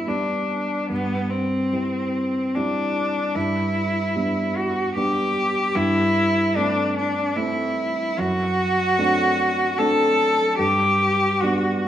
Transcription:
0, 0, Header, 1, 3, 480
1, 0, Start_track
1, 0, Key_signature, 1, "major"
1, 0, Tempo, 821918
1, 529, Time_signature, 3, 2, 24, 8
1, 1491, Tempo, 803213
1, 6291, Tempo, 837989
1, 7027, End_track
2, 0, Start_track
2, 0, Title_t, "Cello"
2, 0, Program_c, 0, 42
2, 42, Note_on_c, 0, 62, 42
2, 522, Note_off_c, 0, 62, 0
2, 525, Note_on_c, 0, 59, 54
2, 764, Note_on_c, 0, 60, 45
2, 773, Note_off_c, 0, 59, 0
2, 1488, Note_on_c, 0, 62, 54
2, 1497, Note_off_c, 0, 60, 0
2, 1966, Note_on_c, 0, 64, 53
2, 1975, Note_off_c, 0, 62, 0
2, 2690, Note_on_c, 0, 66, 49
2, 2699, Note_off_c, 0, 64, 0
2, 2925, Note_off_c, 0, 66, 0
2, 2928, Note_on_c, 0, 67, 58
2, 3402, Note_on_c, 0, 64, 72
2, 3411, Note_off_c, 0, 67, 0
2, 3883, Note_on_c, 0, 62, 61
2, 3892, Note_off_c, 0, 64, 0
2, 4122, Note_off_c, 0, 62, 0
2, 4129, Note_on_c, 0, 62, 52
2, 4366, Note_on_c, 0, 64, 57
2, 4375, Note_off_c, 0, 62, 0
2, 4855, Note_on_c, 0, 66, 81
2, 4864, Note_off_c, 0, 64, 0
2, 5812, Note_on_c, 0, 69, 69
2, 5821, Note_off_c, 0, 66, 0
2, 6286, Note_off_c, 0, 69, 0
2, 6290, Note_on_c, 0, 67, 75
2, 6761, Note_on_c, 0, 66, 60
2, 6769, Note_off_c, 0, 67, 0
2, 7006, Note_off_c, 0, 66, 0
2, 7027, End_track
3, 0, Start_track
3, 0, Title_t, "Grand piano"
3, 0, Program_c, 1, 0
3, 0, Control_c, 1, 64, 127
3, 0, Note_on_c, 1, 43, 38
3, 0, Note_on_c, 1, 55, 28
3, 0, Note_on_c, 1, 59, 24
3, 0, Note_on_c, 1, 62, 30
3, 40, Note_off_c, 1, 55, 0
3, 40, Note_on_c, 1, 55, 28
3, 44, Note_off_c, 1, 59, 0
3, 44, Note_on_c, 1, 59, 28
3, 47, Note_off_c, 1, 62, 0
3, 47, Note_on_c, 1, 62, 31
3, 500, Note_off_c, 1, 55, 0
3, 502, Note_off_c, 1, 59, 0
3, 503, Note_off_c, 1, 62, 0
3, 523, Note_off_c, 1, 43, 0
3, 523, Note_on_c, 1, 43, 39
3, 538, Control_c, 1, 64, 0
3, 649, Control_c, 1, 64, 127
3, 996, Note_off_c, 1, 43, 0
3, 1008, Note_on_c, 1, 55, 28
3, 1011, Note_on_c, 1, 60, 26
3, 1012, Note_on_c, 1, 64, 32
3, 1466, Note_off_c, 1, 55, 0
3, 1467, Note_off_c, 1, 60, 0
3, 1468, Note_off_c, 1, 64, 0
3, 1496, Note_on_c, 1, 60, 31
3, 1497, Note_on_c, 1, 55, 34
3, 1501, Note_on_c, 1, 64, 38
3, 1945, Note_off_c, 1, 60, 0
3, 1946, Note_off_c, 1, 55, 0
3, 1948, Note_off_c, 1, 64, 0
3, 1967, Note_on_c, 1, 43, 44
3, 1979, Control_c, 1, 64, 0
3, 2076, Control_c, 1, 64, 127
3, 2435, Note_off_c, 1, 43, 0
3, 2448, Note_on_c, 1, 55, 32
3, 2454, Note_on_c, 1, 59, 29
3, 2455, Note_on_c, 1, 62, 34
3, 2903, Note_off_c, 1, 55, 0
3, 2906, Note_off_c, 1, 59, 0
3, 2907, Note_off_c, 1, 62, 0
3, 2930, Note_on_c, 1, 59, 33
3, 2931, Note_on_c, 1, 55, 33
3, 2936, Note_on_c, 1, 62, 39
3, 3378, Note_off_c, 1, 55, 0
3, 3378, Note_off_c, 1, 59, 0
3, 3381, Note_off_c, 1, 62, 0
3, 3402, Note_on_c, 1, 43, 52
3, 3409, Control_c, 1, 64, 0
3, 3509, Control_c, 1, 64, 127
3, 3866, Note_off_c, 1, 43, 0
3, 3885, Note_on_c, 1, 57, 36
3, 3888, Note_on_c, 1, 60, 35
3, 4340, Note_off_c, 1, 57, 0
3, 4342, Note_off_c, 1, 60, 0
3, 4365, Note_on_c, 1, 57, 38
3, 4369, Note_on_c, 1, 60, 42
3, 4828, Note_off_c, 1, 57, 0
3, 4830, Note_off_c, 1, 60, 0
3, 4853, Note_on_c, 1, 42, 47
3, 4861, Control_c, 1, 64, 0
3, 4967, Control_c, 1, 64, 127
3, 5314, Note_off_c, 1, 42, 0
3, 5334, Note_on_c, 1, 57, 36
3, 5337, Note_on_c, 1, 60, 38
3, 5339, Note_on_c, 1, 62, 43
3, 5787, Note_off_c, 1, 57, 0
3, 5789, Note_off_c, 1, 60, 0
3, 5790, Note_off_c, 1, 62, 0
3, 5816, Note_on_c, 1, 57, 42
3, 5819, Note_on_c, 1, 60, 38
3, 5822, Note_on_c, 1, 62, 45
3, 6270, Note_off_c, 1, 57, 0
3, 6271, Note_off_c, 1, 60, 0
3, 6273, Note_off_c, 1, 62, 0
3, 6290, Note_on_c, 1, 43, 50
3, 6298, Control_c, 1, 64, 0
3, 6388, Control_c, 1, 64, 127
3, 6753, Note_off_c, 1, 43, 0
3, 6772, Note_on_c, 1, 55, 36
3, 6777, Note_on_c, 1, 59, 37
3, 6778, Note_on_c, 1, 62, 39
3, 7027, Note_off_c, 1, 55, 0
3, 7027, Note_off_c, 1, 59, 0
3, 7027, Note_off_c, 1, 62, 0
3, 7027, End_track
0, 0, End_of_file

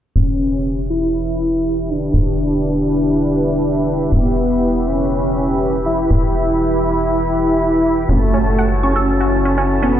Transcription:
0, 0, Header, 1, 6, 480
1, 0, Start_track
1, 0, Tempo, 495868
1, 151, Time_signature, 4, 2, 24, 8
1, 9679, End_track
2, 0, Start_track
2, 0, Title_t, "Analog synth pad"
2, 0, Program_c, 0, 89
2, 151, Note_on_c, 0, 67, 80
2, 151, Note_on_c, 0, 71, 75
2, 151, Note_on_c, 0, 76, 74
2, 151, Note_on_c, 0, 83, 92
2, 7792, Note_off_c, 0, 67, 0
2, 7792, Note_off_c, 0, 71, 0
2, 7792, Note_off_c, 0, 76, 0
2, 7792, Note_off_c, 0, 83, 0
2, 7831, Note_on_c, 0, 66, 84
2, 7831, Note_on_c, 0, 69, 76
2, 7831, Note_on_c, 0, 73, 72
2, 7831, Note_on_c, 0, 81, 88
2, 9679, Note_off_c, 0, 66, 0
2, 9679, Note_off_c, 0, 69, 0
2, 9679, Note_off_c, 0, 73, 0
2, 9679, Note_off_c, 0, 81, 0
2, 9679, End_track
3, 0, Start_track
3, 0, Title_t, "Ambient pad"
3, 0, Program_c, 1, 92
3, 152, Note_on_c, 1, 64, 83
3, 275, Note_on_c, 1, 67, 84
3, 548, Note_on_c, 1, 71, 87
3, 7819, Note_off_c, 1, 64, 0
3, 7831, Note_off_c, 1, 67, 0
3, 7831, Note_on_c, 1, 64, 69
3, 7910, Note_on_c, 1, 69, 71
3, 8438, Note_on_c, 1, 73, 88
3, 9487, Note_off_c, 1, 71, 0
3, 9679, Note_off_c, 1, 64, 0
3, 9679, Note_off_c, 1, 69, 0
3, 9679, Note_off_c, 1, 73, 0
3, 9679, End_track
4, 0, Start_track
4, 0, Title_t, "Analog synth lead"
4, 0, Program_c, 2, 81
4, 151, Note_on_c, 2, 61, 109
4, 775, Note_off_c, 2, 61, 0
4, 871, Note_on_c, 2, 64, 107
4, 1831, Note_on_c, 2, 62, 107
4, 1845, Note_off_c, 2, 64, 0
4, 3990, Note_on_c, 2, 59, 105
4, 4005, Note_off_c, 2, 62, 0
4, 4711, Note_on_c, 2, 61, 101
4, 4725, Note_off_c, 2, 59, 0
4, 5575, Note_off_c, 2, 61, 0
4, 5671, Note_on_c, 2, 64, 106
4, 7831, Note_on_c, 2, 57, 105
4, 7845, Note_off_c, 2, 64, 0
4, 8455, Note_off_c, 2, 57, 0
4, 8551, Note_on_c, 2, 61, 105
4, 9415, Note_off_c, 2, 61, 0
4, 9511, Note_on_c, 2, 59, 108
4, 9679, Note_off_c, 2, 59, 0
4, 9679, End_track
5, 0, Start_track
5, 0, Title_t, "Synth arpeggio sound"
5, 0, Program_c, 3, 84
5, 7831, Note_on_c, 3, 61, 76
5, 7879, Note_off_c, 3, 61, 0
5, 8071, Note_on_c, 3, 61, 99
5, 8100, Note_off_c, 3, 61, 0
5, 8311, Note_on_c, 3, 78, 98
5, 8340, Note_off_c, 3, 78, 0
5, 8551, Note_on_c, 3, 85, 73
5, 8599, Note_off_c, 3, 85, 0
5, 8671, Note_on_c, 3, 69, 102
5, 8700, Note_off_c, 3, 69, 0
5, 8911, Note_on_c, 3, 66, 77
5, 8983, Note_off_c, 3, 66, 0
5, 9151, Note_on_c, 3, 61, 80
5, 9180, Note_off_c, 3, 61, 0
5, 9271, Note_on_c, 3, 61, 80
5, 9319, Note_off_c, 3, 61, 0
5, 9511, Note_on_c, 3, 61, 100
5, 9540, Note_off_c, 3, 61, 0
5, 9679, End_track
6, 0, Start_track
6, 0, Title_t, "Analog synth bass"
6, 0, Program_c, 4, 38
6, 151, Note_on_c, 4, 28, 85
6, 2047, Note_off_c, 4, 28, 0
6, 2071, Note_on_c, 4, 28, 83
6, 3967, Note_off_c, 4, 28, 0
6, 3991, Note_on_c, 4, 28, 83
6, 5887, Note_off_c, 4, 28, 0
6, 5911, Note_on_c, 4, 28, 82
6, 7807, Note_off_c, 4, 28, 0
6, 7831, Note_on_c, 4, 30, 86
6, 9679, Note_off_c, 4, 30, 0
6, 9679, End_track
0, 0, End_of_file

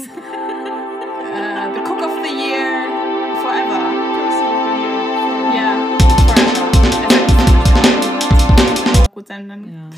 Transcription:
0, 0, Header, 1, 3, 480
1, 0, Start_track
1, 0, Key_signature, 0, "minor"
1, 0, Tempo, 368098
1, 143, Time_signature, 4, 2, 24, 8
1, 11817, End_track
2, 0, Start_track
2, 0, Title_t, "String section"
2, 0, Program_c, 0, 48
2, 142, Note_on_c, 0, 67, 66
2, 145, Note_on_c, 0, 60, 72
2, 146, Note_on_c, 0, 64, 64
2, 147, Note_on_c, 0, 69, 79
2, 7771, Note_off_c, 0, 67, 0
2, 7773, Note_off_c, 0, 64, 0
2, 7822, Note_on_c, 0, 65, 68
2, 7823, Note_on_c, 0, 62, 66
2, 11613, Note_off_c, 0, 69, 0
2, 11661, Note_on_c, 0, 71, 87
2, 11817, Note_off_c, 0, 60, 0
2, 11817, Note_off_c, 0, 62, 0
2, 11817, Note_off_c, 0, 65, 0
2, 11817, Note_off_c, 0, 71, 0
2, 11817, End_track
3, 0, Start_track
3, 0, Title_t, "Drums"
3, 7819, Note_on_c, 9, 42, 82
3, 7820, Note_on_c, 9, 36, 104
3, 7949, Note_off_c, 9, 42, 0
3, 7949, Note_on_c, 9, 42, 40
3, 7951, Note_off_c, 9, 36, 0
3, 8060, Note_off_c, 9, 42, 0
3, 8060, Note_on_c, 9, 42, 61
3, 8061, Note_on_c, 9, 36, 87
3, 8190, Note_off_c, 9, 42, 0
3, 8190, Note_on_c, 9, 42, 42
3, 8191, Note_off_c, 9, 36, 0
3, 8301, Note_off_c, 9, 42, 0
3, 8301, Note_on_c, 9, 38, 105
3, 8301, Note_on_c, 9, 42, 76
3, 8431, Note_off_c, 9, 38, 0
3, 8431, Note_off_c, 9, 42, 0
3, 8432, Note_on_c, 9, 38, 38
3, 8543, Note_on_c, 9, 42, 61
3, 8563, Note_off_c, 9, 38, 0
3, 8673, Note_off_c, 9, 42, 0
3, 8782, Note_on_c, 9, 36, 96
3, 8783, Note_on_c, 9, 42, 78
3, 8912, Note_off_c, 9, 36, 0
3, 8913, Note_off_c, 9, 42, 0
3, 8913, Note_on_c, 9, 38, 53
3, 9023, Note_on_c, 9, 42, 64
3, 9043, Note_off_c, 9, 38, 0
3, 9153, Note_off_c, 9, 42, 0
3, 9261, Note_on_c, 9, 38, 110
3, 9261, Note_on_c, 9, 42, 81
3, 9391, Note_off_c, 9, 38, 0
3, 9391, Note_off_c, 9, 42, 0
3, 9501, Note_on_c, 9, 42, 61
3, 9502, Note_on_c, 9, 36, 85
3, 9632, Note_off_c, 9, 36, 0
3, 9632, Note_off_c, 9, 42, 0
3, 9632, Note_on_c, 9, 38, 45
3, 9742, Note_on_c, 9, 36, 101
3, 9743, Note_on_c, 9, 42, 81
3, 9762, Note_off_c, 9, 38, 0
3, 9873, Note_off_c, 9, 36, 0
3, 9873, Note_off_c, 9, 42, 0
3, 9982, Note_on_c, 9, 36, 86
3, 9982, Note_on_c, 9, 42, 63
3, 10112, Note_off_c, 9, 36, 0
3, 10112, Note_off_c, 9, 42, 0
3, 10112, Note_on_c, 9, 38, 49
3, 10221, Note_off_c, 9, 38, 0
3, 10221, Note_on_c, 9, 38, 109
3, 10221, Note_on_c, 9, 42, 79
3, 10351, Note_off_c, 9, 38, 0
3, 10351, Note_off_c, 9, 42, 0
3, 10462, Note_on_c, 9, 42, 62
3, 10592, Note_off_c, 9, 42, 0
3, 10704, Note_on_c, 9, 42, 80
3, 10833, Note_on_c, 9, 36, 94
3, 10834, Note_off_c, 9, 42, 0
3, 10944, Note_on_c, 9, 42, 63
3, 10963, Note_off_c, 9, 36, 0
3, 11074, Note_off_c, 9, 42, 0
3, 11074, Note_on_c, 9, 36, 92
3, 11184, Note_on_c, 9, 38, 107
3, 11184, Note_on_c, 9, 42, 80
3, 11204, Note_off_c, 9, 36, 0
3, 11314, Note_off_c, 9, 38, 0
3, 11314, Note_off_c, 9, 42, 0
3, 11314, Note_on_c, 9, 42, 39
3, 11425, Note_off_c, 9, 42, 0
3, 11425, Note_on_c, 9, 42, 62
3, 11554, Note_on_c, 9, 38, 50
3, 11555, Note_off_c, 9, 42, 0
3, 11662, Note_on_c, 9, 42, 86
3, 11663, Note_on_c, 9, 36, 102
3, 11684, Note_off_c, 9, 38, 0
3, 11792, Note_off_c, 9, 42, 0
3, 11794, Note_off_c, 9, 36, 0
3, 11817, End_track
0, 0, End_of_file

